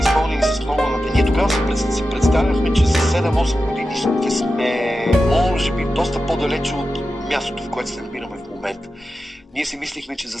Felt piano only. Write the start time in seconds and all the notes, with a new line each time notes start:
Already playing: G#3 A#3 C4 D#4 G4
1.14 G#3 A#3 C4 D#4 G4
2.22 G#3 A#3 B3 D#4 G4
2.30 C4
3.32 A#5
3.68 G5
3.87 G#5
4.03 G#3 A#3 C4 D#4 F#4 G5
4.13 G4
4.41 F5
4.59 D#5
4.77 D5
5.06 F#3 A#3
5.13 C#4 F4
5.20 G#4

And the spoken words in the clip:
изпълнени с много надежда. Ние тогава си представяхме, че за 7-8 години ще сме, може би, доста по-далече от мястото, в което се намираме в момента. Ние си мислихме, че за